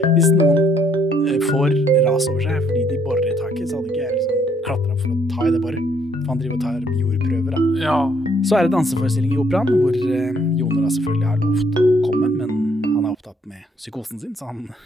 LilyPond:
\new Staff \with { instrumentName = "Marimba" } { \time 3/4 \key g \major \tempo 4 = 85 << { r8 d''8 r4. c''8 | r2 r16 c''16 r8 | r4 e'8. r4 r16 | r4 e'8. r4 r16 |
r4 fis'8. r4 r16 | r4 fis'8. r4 r16 | } \\ { e16 g'8 g'16 d''16 g'16 d'16 g'16 d16 g'8 g'16 | g,16 a'16 b'16 a'16 b'16 a'16 b16 a'16 b'8 b'16 a'16 | g,8 b8. r16 b8 d8 b8 | g,8 c'8. r16 c'8 g8 c'8 |
a,8 cis'8. r16 cis'8 e8 cis'8 | a,8 d'8. r16 d'8 a8 d'8 | } >> }